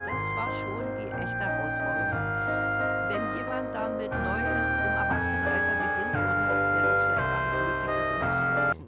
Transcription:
Already playing: grand piano F1 F2 C4 F4 G#4
0.09 grand piano G#1, oboe C6
0.46 grand piano C4 D#4 C5
0.80 grand piano C4 D#4 C5
1.12 grand piano A#1, oboe G5
1.46 grand piano C#4 D#4 D#5
1.79 grand piano C#4 D#4 D#5
2.12 grand piano G#1, oboe F5
2.47 grand piano C4 D#4 D#5
2.79 grand piano C4 D#4 D#5
3.13 grand piano C4 D#4 D#5, oboe D#5
3.47 grand piano C4 D#4 D#5
3.78 grand piano C4 D#4 D#5
4.11 grand piano D#1 D#2, oboe G5
4.45 grand piano C4 D#4 D#5
4.78 grand piano C4 D#4 D#5
5.11 grand piano F2, oboe G#5
5.45 grand piano D4 G#4 D5
5.79 grand piano D4 G#4 D5
6.13 grand piano G1 G2, oboe F5
6.49 grand piano D4 G4 B4
6.83 grand piano D4 G4 B4
7.16 grand piano C2, oboe C5
7.52 grand piano D#4 G4 C5
7.87 grand piano D#4 G4 C5, oboe D#5
8.20 grand piano F1 F2, oboe F5
8.56 grand piano D4 G#4 D5

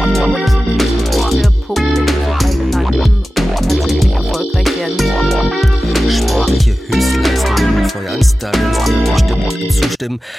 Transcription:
Already playing: wobble bass G1, tonewheel organ F3 D4 G4 A#4, analog synth lead A#4
0.15 closed hi-hat
0.35 analog synth lead G4
0.47 kick
0.67 wobble bass A#1
0.79 tonewheel organ D4 F4 G4 A#4, snare, closed hi-hat
0.99 closed hi-hat
1.06 closed hi-hat
1.12 tonewheel organ D4 F4 G4 A#4, closed hi-hat, tambourine
1.15 closed hi-hat
1.19 closed hi-hat
1.22 closed hi-hat
1.28 wobble bass C2, closed hi-hat
1.31 closed hi-hat
1.44 kick, closed hi-hat
1.76 wobble bass D2, tonewheel organ C4 D4 F4 A4, analog synth lead A4, closed hi-hat
1.96 closed hi-hat
2.08 snare, closed hi-hat
2.40 wobble bass C#2, kick, snare, closed hi-hat, tambourine
2.47 tambourine
2.51 tambourine
2.60 cross-stick
2.72 wobble bass C2, closed hi-hat
2.93 tonewheel organ C4 D4 F4 A4
3.05 kick
3.25 closed hi-hat
3.37 wobble bass F1, snare, closed hi-hat
3.57 closed hi-hat
3.63 closed hi-hat
3.69 wobble bass D2, tonewheel organ D4 F4 G4 A#4, closed hi-hat, tambourine
3.89 wobble bass D2, closed hi-hat
4.02 wobble bass G1, kick, closed hi-hat
4.34 closed hi-hat
4.54 kick
4.66 snare, closed hi-hat
4.99 wobble bass G1, analog synth lead A#4, closed hi-hat, tambourine
5.31 closed hi-hat
5.51 analog synth lead G4
5.63 kick
5.83 wobble bass A#1
5.96 tonewheel organ D4 F4 G4 A#4, snare, closed hi-hat
6.15 closed hi-hat
6.22 closed hi-hat
6.28 tonewheel organ D4 F4 G4 A#4, closed hi-hat, tambourine
6.47 wobble bass C2, cross-stick, closed hi-hat
6.60 kick, closed hi-hat
6.92 wobble bass C2, tonewheel organ C4 E4 G4 A#4, analog synth lead A#4, closed hi-hat
7.12 closed hi-hat
7.25 analog synth lead G4, snare, closed hi-hat
7.36 closed hi-hat
7.44 analog synth lead G4, closed hi-hat
7.56 analog synth lead E4, snare, closed hi-hat, tambourine
7.76 analog synth lead E4, cross-stick
7.89 closed hi-hat
8.09 tonewheel organ C4 E4 G4 A#4
8.21 kick
8.41 closed hi-hat
8.53 wobble bass A#1, analog synth lead E4, snare, closed hi-hat
8.73 closed hi-hat
8.75 closed hi-hat
8.80 closed hi-hat
8.82 closed hi-hat
8.84 tonewheel organ F3, closed hi-hat
8.86 tonewheel organ D4 G4 A#4, closed hi-hat, tambourine
9.06 closed hi-hat
9.18 wobble bass G1, kick, closed hi-hat
9.50 closed hi-hat
9.70 kick
9.83 snare, closed hi-hat

